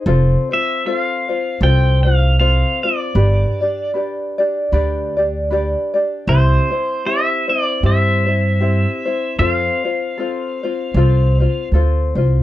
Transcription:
0.06 F1 C4 F4 A4 C5
0.51 C4 F4 C5 E5
0.86 C4 F4 A4 C5 E5
0.97 F5
1.29 C4 F4 C5
1.61 C2 C4 F4 A4 C5 G5
2.03 C4 F4 C5 F5
2.39 C4 F4 A4 C5 F5
2.83 C4 F4 C5 D5
3.15 G1 D4 G4 B4 D5
3.61 D4 G4 D5
3.94 D4 G4 B4 D5
4.38 D4 G4 D5
4.72 D2 D4 G4 B4 D5
5.17 D4 G4 D5
5.50 D4 G4 B4 D5
5.94 D4 G4 D5
6.27 C2 C4 E4 G4 C5
6.71 C4 E4 C5
7.06 C4 E4 G4 C5 E5
7.48 C4 E4 C5 D5
7.83 G2 C4 E4 G4 C5 E5
8.26 C4 E4 C5
8.60 C4 E4 G4 C5
9.05 C4 E4 C5
9.38 F2 C4 F4 A4 C5 F5
9.85 C4 F4 C5
10.18 C4 F4 A4 C5
10.63 C4 F4 C5
10.94 C2 C4 F4 A4 C5
11.40 C4 F4 C5
11.72 D2 C4 F4 A4 C5
12.15 C2 C4 F4 C5

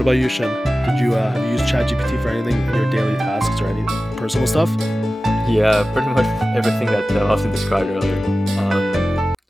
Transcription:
Already playing: C2 D4 E4
0.00 G3
0.21 E3 G3 D4 E4
0.43 G3 D4 E4 D5
0.65 C2 C3 E3 G3 D4 E4 E5
0.84 F5
0.88 C3 G3 D4 E4 F#5
1.11 E3 G3 D4 E4
1.35 G3 D4 E4 D5
1.57 C2 C3 E3 G3 D4 E4 E5
1.80 G3 D4 E4 D5
1.99 B4
2.03 E3 G3 D4 E4 C5
2.27 G3 D4 E4
2.50 C2 C3 E3 G3 D4 E4
2.68 B4
2.73 C3 G3 D4 E4 C5
2.97 E3 G3 D4 E4 D5
3.20 G3 D4 E4 G5
3.41 A1 A2 E3 A3 C#4 C6
3.46 A4
3.67 A3 C#4 A4
3.87 E3 A3 C#4 C#6 E6, tambourine
3.92 A4
4.12 A3 C#4 A4
4.34 A1 A2 E3 A3 C#4 A4
4.56 A2 A3 C#4 A4
4.78 E3 A3 C#4 A4, tambourine
5.03 A3 C#4 A4
5.24 A1 A2 E3 A3 C#4 A4 A5
5.46 A3 C#4 A4
5.70 E3 A3 C#4 A4, tambourine
5.93 A3 C#4 A4 A5
6.17 A1 A2 E3 A3 C#4 A4 A5
6.39 A2 A3 C#4 A4 F#5
6.62 E3 A3 C#4 A4 E5, tambourine
6.85 A3 C#4 A4 B4
7.08 G1 G3 B3 D4 A4
7.31 B3 D4 A4
7.54 G3 B3 D4 A4, tambourine
7.77 B3 D4 A4
8.01 G1 G3 B3 D4 A4
8.23 G2 B3 D4 A4
8.46 G3 B3 D4 A4, tambourine
8.70 B3 D4 A4 B4
8.93 F1 F3 C4 D#4 A4 D5
9.16 C4 D#4 A4

